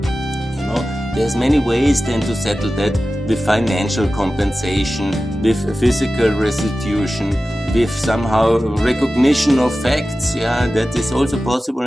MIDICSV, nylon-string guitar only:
0, 0, Header, 1, 2, 480
1, 0, Start_track
1, 0, Key_signature, 0, "major"
1, 0, Tempo, 729040
1, 22, Time_signature, 4, 2, 24, 8
1, 7598, End_track
2, 0, Start_track
2, 0, Title_t, "Nylon-string guitar"
2, 0, Program_c, 0, 24
2, 0, Note_on_c, 0, 48, 82
2, 0, Note_on_c, 0, 55, 87
2, 0, Note_on_c, 0, 62, 92
2, 0, Note_on_c, 0, 64, 90
2, 0, Note_on_c, 0, 67, 88
2, 380, Note_off_c, 0, 67, 0
2, 381, Note_off_c, 0, 48, 0
2, 383, Note_on_c, 0, 67, 59
2, 384, Note_off_c, 0, 64, 0
2, 391, Note_on_c, 0, 64, 51
2, 396, Note_off_c, 0, 62, 0
2, 398, Note_on_c, 0, 62, 43
2, 502, Note_off_c, 0, 67, 0
2, 505, Note_off_c, 0, 62, 0
2, 505, Note_on_c, 0, 48, 79
2, 506, Note_off_c, 0, 64, 0
2, 508, Note_off_c, 0, 55, 0
2, 511, Note_on_c, 0, 55, 74
2, 513, Note_on_c, 0, 62, 77
2, 521, Note_on_c, 0, 67, 90
2, 737, Note_off_c, 0, 55, 0
2, 743, Note_off_c, 0, 48, 0
2, 745, Note_off_c, 0, 62, 0
2, 745, Note_on_c, 0, 55, 59
2, 751, Note_off_c, 0, 67, 0
2, 753, Note_on_c, 0, 62, 63
2, 758, Note_on_c, 0, 64, 70
2, 763, Note_on_c, 0, 67, 65
2, 858, Note_off_c, 0, 67, 0
2, 863, Note_off_c, 0, 55, 0
2, 866, Note_off_c, 0, 64, 0
2, 866, Note_on_c, 0, 67, 53
2, 867, Note_off_c, 0, 62, 0
2, 874, Note_on_c, 0, 64, 45
2, 884, Note_on_c, 0, 62, 41
2, 1095, Note_off_c, 0, 67, 0
2, 1103, Note_off_c, 0, 64, 0
2, 1103, Note_on_c, 0, 67, 58
2, 1111, Note_on_c, 0, 64, 53
2, 1112, Note_off_c, 0, 62, 0
2, 1120, Note_on_c, 0, 62, 45
2, 1220, Note_off_c, 0, 62, 0
2, 1221, Note_on_c, 0, 55, 56
2, 1222, Note_off_c, 0, 67, 0
2, 1226, Note_off_c, 0, 64, 0
2, 1228, Note_on_c, 0, 62, 68
2, 1234, Note_on_c, 0, 64, 62
2, 1239, Note_on_c, 0, 67, 66
2, 1454, Note_off_c, 0, 55, 0
2, 1458, Note_off_c, 0, 62, 0
2, 1458, Note_on_c, 0, 48, 76
2, 1462, Note_off_c, 0, 64, 0
2, 1462, Note_on_c, 0, 55, 77
2, 1463, Note_off_c, 0, 67, 0
2, 1466, Note_on_c, 0, 62, 75
2, 1469, Note_on_c, 0, 64, 80
2, 1470, Note_on_c, 0, 67, 81
2, 1695, Note_off_c, 0, 55, 0
2, 1697, Note_off_c, 0, 48, 0
2, 1697, Note_on_c, 0, 43, 76
2, 1699, Note_on_c, 0, 50, 75
2, 1701, Note_off_c, 0, 67, 0
2, 1702, Note_on_c, 0, 55, 72
2, 1703, Note_off_c, 0, 62, 0
2, 1705, Note_off_c, 0, 64, 0
2, 1705, Note_on_c, 0, 60, 81
2, 1709, Note_on_c, 0, 67, 90
2, 1710, Note_on_c, 0, 62, 86
2, 2297, Note_off_c, 0, 67, 0
2, 2298, Note_off_c, 0, 43, 0
2, 2299, Note_on_c, 0, 67, 56
2, 2302, Note_off_c, 0, 62, 0
2, 2304, Note_on_c, 0, 62, 52
2, 2307, Note_off_c, 0, 60, 0
2, 2310, Note_on_c, 0, 60, 48
2, 2314, Note_off_c, 0, 55, 0
2, 2317, Note_on_c, 0, 55, 42
2, 2330, Note_off_c, 0, 50, 0
2, 2418, Note_off_c, 0, 55, 0
2, 2419, Note_off_c, 0, 67, 0
2, 2419, Note_on_c, 0, 43, 75
2, 2422, Note_off_c, 0, 60, 0
2, 2422, Note_off_c, 0, 62, 0
2, 2423, Note_on_c, 0, 50, 69
2, 2426, Note_on_c, 0, 55, 77
2, 2430, Note_on_c, 0, 60, 77
2, 2431, Note_on_c, 0, 62, 80
2, 2432, Note_on_c, 0, 67, 89
2, 2653, Note_off_c, 0, 55, 0
2, 2658, Note_off_c, 0, 60, 0
2, 2659, Note_off_c, 0, 43, 0
2, 2661, Note_off_c, 0, 50, 0
2, 2661, Note_on_c, 0, 55, 59
2, 2665, Note_off_c, 0, 62, 0
2, 2666, Note_off_c, 0, 67, 0
2, 2666, Note_on_c, 0, 60, 60
2, 2672, Note_on_c, 0, 62, 59
2, 2679, Note_on_c, 0, 67, 66
2, 2776, Note_off_c, 0, 67, 0
2, 2780, Note_off_c, 0, 55, 0
2, 2783, Note_off_c, 0, 60, 0
2, 2783, Note_off_c, 0, 62, 0
2, 2784, Note_on_c, 0, 67, 49
2, 2791, Note_on_c, 0, 62, 51
2, 2796, Note_on_c, 0, 60, 41
2, 2802, Note_on_c, 0, 55, 41
2, 3011, Note_off_c, 0, 67, 0
2, 3019, Note_off_c, 0, 62, 0
2, 3019, Note_on_c, 0, 67, 50
2, 3027, Note_on_c, 0, 62, 53
2, 3028, Note_off_c, 0, 60, 0
2, 3031, Note_off_c, 0, 55, 0
2, 3035, Note_on_c, 0, 60, 47
2, 3040, Note_on_c, 0, 55, 47
2, 3129, Note_off_c, 0, 55, 0
2, 3137, Note_on_c, 0, 55, 62
2, 3139, Note_off_c, 0, 60, 0
2, 3139, Note_off_c, 0, 67, 0
2, 3143, Note_off_c, 0, 62, 0
2, 3147, Note_on_c, 0, 60, 59
2, 3151, Note_on_c, 0, 62, 64
2, 3157, Note_on_c, 0, 67, 64
2, 3245, Note_off_c, 0, 67, 0
2, 3253, Note_on_c, 0, 67, 46
2, 3255, Note_off_c, 0, 62, 0
2, 3258, Note_off_c, 0, 55, 0
2, 3260, Note_off_c, 0, 60, 0
2, 3263, Note_on_c, 0, 62, 43
2, 3268, Note_on_c, 0, 60, 43
2, 3273, Note_on_c, 0, 55, 43
2, 3375, Note_off_c, 0, 55, 0
2, 3376, Note_off_c, 0, 67, 0
2, 3377, Note_on_c, 0, 43, 66
2, 3378, Note_off_c, 0, 60, 0
2, 3379, Note_off_c, 0, 62, 0
2, 3381, Note_on_c, 0, 50, 69
2, 3383, Note_on_c, 0, 55, 76
2, 3385, Note_on_c, 0, 60, 76
2, 3387, Note_on_c, 0, 62, 77
2, 3390, Note_on_c, 0, 67, 75
2, 3730, Note_off_c, 0, 67, 0
2, 3738, Note_off_c, 0, 43, 0
2, 3738, Note_off_c, 0, 62, 0
2, 3738, Note_on_c, 0, 67, 51
2, 3740, Note_off_c, 0, 50, 0
2, 3741, Note_off_c, 0, 55, 0
2, 3742, Note_off_c, 0, 60, 0
2, 3746, Note_on_c, 0, 62, 50
2, 3753, Note_on_c, 0, 60, 44
2, 3756, Note_on_c, 0, 55, 44
2, 3854, Note_off_c, 0, 55, 0
2, 3856, Note_off_c, 0, 62, 0
2, 3858, Note_on_c, 0, 48, 79
2, 3859, Note_off_c, 0, 67, 0
2, 3862, Note_off_c, 0, 60, 0
2, 3862, Note_on_c, 0, 55, 72
2, 3864, Note_on_c, 0, 62, 91
2, 3868, Note_on_c, 0, 64, 80
2, 3870, Note_on_c, 0, 67, 88
2, 4206, Note_off_c, 0, 67, 0
2, 4214, Note_on_c, 0, 67, 55
2, 4215, Note_off_c, 0, 64, 0
2, 4219, Note_off_c, 0, 48, 0
2, 4221, Note_off_c, 0, 55, 0
2, 4222, Note_off_c, 0, 62, 0
2, 4223, Note_on_c, 0, 64, 46
2, 4233, Note_on_c, 0, 62, 46
2, 4336, Note_off_c, 0, 62, 0
2, 4336, Note_on_c, 0, 48, 70
2, 4337, Note_off_c, 0, 67, 0
2, 4339, Note_off_c, 0, 64, 0
2, 4340, Note_on_c, 0, 55, 79
2, 4344, Note_on_c, 0, 62, 84
2, 4347, Note_on_c, 0, 64, 80
2, 4348, Note_on_c, 0, 67, 80
2, 4566, Note_off_c, 0, 55, 0
2, 4572, Note_off_c, 0, 62, 0
2, 4574, Note_on_c, 0, 55, 55
2, 4578, Note_off_c, 0, 48, 0
2, 4580, Note_off_c, 0, 64, 0
2, 4580, Note_on_c, 0, 62, 64
2, 4584, Note_off_c, 0, 67, 0
2, 4588, Note_on_c, 0, 64, 69
2, 4592, Note_on_c, 0, 67, 65
2, 4683, Note_off_c, 0, 67, 0
2, 4691, Note_off_c, 0, 64, 0
2, 4691, Note_on_c, 0, 67, 53
2, 4697, Note_off_c, 0, 55, 0
2, 4699, Note_on_c, 0, 64, 47
2, 4700, Note_off_c, 0, 62, 0
2, 4708, Note_on_c, 0, 62, 41
2, 4924, Note_off_c, 0, 67, 0
2, 4932, Note_on_c, 0, 67, 53
2, 4934, Note_off_c, 0, 64, 0
2, 4942, Note_on_c, 0, 64, 50
2, 4944, Note_off_c, 0, 62, 0
2, 4954, Note_on_c, 0, 62, 41
2, 5049, Note_off_c, 0, 62, 0
2, 5053, Note_on_c, 0, 55, 59
2, 5054, Note_off_c, 0, 64, 0
2, 5056, Note_off_c, 0, 67, 0
2, 5057, Note_on_c, 0, 62, 60
2, 5062, Note_on_c, 0, 64, 66
2, 5070, Note_on_c, 0, 67, 63
2, 5162, Note_off_c, 0, 67, 0
2, 5170, Note_on_c, 0, 67, 53
2, 5172, Note_off_c, 0, 64, 0
2, 5176, Note_off_c, 0, 55, 0
2, 5179, Note_off_c, 0, 62, 0
2, 5180, Note_on_c, 0, 64, 45
2, 5191, Note_on_c, 0, 62, 40
2, 5292, Note_off_c, 0, 62, 0
2, 5294, Note_on_c, 0, 48, 70
2, 5295, Note_off_c, 0, 67, 0
2, 5296, Note_off_c, 0, 64, 0
2, 5296, Note_on_c, 0, 55, 76
2, 5300, Note_on_c, 0, 62, 80
2, 5304, Note_on_c, 0, 64, 82
2, 5307, Note_on_c, 0, 67, 83
2, 5528, Note_off_c, 0, 48, 0
2, 5530, Note_off_c, 0, 62, 0
2, 5530, Note_on_c, 0, 50, 71
2, 5531, Note_off_c, 0, 55, 0
2, 5534, Note_on_c, 0, 53, 76
2, 5535, Note_off_c, 0, 64, 0
2, 5538, Note_on_c, 0, 62, 82
2, 5543, Note_off_c, 0, 67, 0
2, 5543, Note_on_c, 0, 64, 79
2, 5546, Note_on_c, 0, 69, 92
2, 6123, Note_off_c, 0, 69, 0
2, 6131, Note_on_c, 0, 69, 59
2, 6137, Note_off_c, 0, 53, 0
2, 6139, Note_off_c, 0, 64, 0
2, 6142, Note_on_c, 0, 64, 52
2, 6147, Note_off_c, 0, 62, 0
2, 6150, Note_on_c, 0, 62, 47
2, 6162, Note_off_c, 0, 50, 0
2, 6252, Note_on_c, 0, 50, 74
2, 6253, Note_off_c, 0, 62, 0
2, 6256, Note_off_c, 0, 64, 0
2, 6256, Note_off_c, 0, 69, 0
2, 6258, Note_on_c, 0, 53, 76
2, 6260, Note_on_c, 0, 62, 74
2, 6264, Note_on_c, 0, 64, 76
2, 6265, Note_on_c, 0, 69, 81
2, 6479, Note_off_c, 0, 53, 0
2, 6486, Note_off_c, 0, 62, 0
2, 6487, Note_on_c, 0, 53, 60
2, 6494, Note_off_c, 0, 64, 0
2, 6494, Note_on_c, 0, 62, 67
2, 6496, Note_off_c, 0, 50, 0
2, 6500, Note_off_c, 0, 69, 0
2, 6502, Note_on_c, 0, 64, 67
2, 6508, Note_on_c, 0, 69, 65
2, 6603, Note_off_c, 0, 69, 0
2, 6611, Note_on_c, 0, 69, 54
2, 6614, Note_off_c, 0, 53, 0
2, 6616, Note_off_c, 0, 64, 0
2, 6617, Note_off_c, 0, 62, 0
2, 6624, Note_on_c, 0, 64, 49
2, 6631, Note_on_c, 0, 62, 44
2, 6842, Note_off_c, 0, 69, 0
2, 6850, Note_on_c, 0, 69, 53
2, 6853, Note_off_c, 0, 64, 0
2, 6861, Note_on_c, 0, 64, 48
2, 6862, Note_off_c, 0, 62, 0
2, 6870, Note_on_c, 0, 62, 49
2, 6970, Note_off_c, 0, 62, 0
2, 6970, Note_on_c, 0, 53, 65
2, 6975, Note_off_c, 0, 69, 0
2, 6977, Note_off_c, 0, 64, 0
2, 6978, Note_on_c, 0, 62, 66
2, 6985, Note_on_c, 0, 64, 65
2, 6990, Note_on_c, 0, 69, 68
2, 7083, Note_off_c, 0, 69, 0
2, 7091, Note_on_c, 0, 69, 51
2, 7094, Note_off_c, 0, 64, 0
2, 7095, Note_off_c, 0, 53, 0
2, 7099, Note_off_c, 0, 62, 0
2, 7102, Note_on_c, 0, 64, 44
2, 7111, Note_on_c, 0, 62, 44
2, 7210, Note_off_c, 0, 62, 0
2, 7213, Note_on_c, 0, 50, 76
2, 7216, Note_off_c, 0, 64, 0
2, 7216, Note_off_c, 0, 69, 0
2, 7217, Note_on_c, 0, 53, 74
2, 7218, Note_on_c, 0, 62, 84
2, 7223, Note_on_c, 0, 64, 81
2, 7227, Note_on_c, 0, 69, 85
2, 7452, Note_off_c, 0, 50, 0
2, 7454, Note_on_c, 0, 48, 80
2, 7455, Note_off_c, 0, 62, 0
2, 7457, Note_off_c, 0, 53, 0
2, 7458, Note_off_c, 0, 64, 0
2, 7460, Note_on_c, 0, 55, 74
2, 7463, Note_on_c, 0, 62, 88
2, 7464, Note_off_c, 0, 69, 0
2, 7466, Note_on_c, 0, 64, 85
2, 7470, Note_on_c, 0, 67, 87
2, 7598, Note_off_c, 0, 48, 0
2, 7598, Note_off_c, 0, 55, 0
2, 7598, Note_off_c, 0, 62, 0
2, 7598, Note_off_c, 0, 64, 0
2, 7598, Note_off_c, 0, 67, 0
2, 7598, End_track
0, 0, End_of_file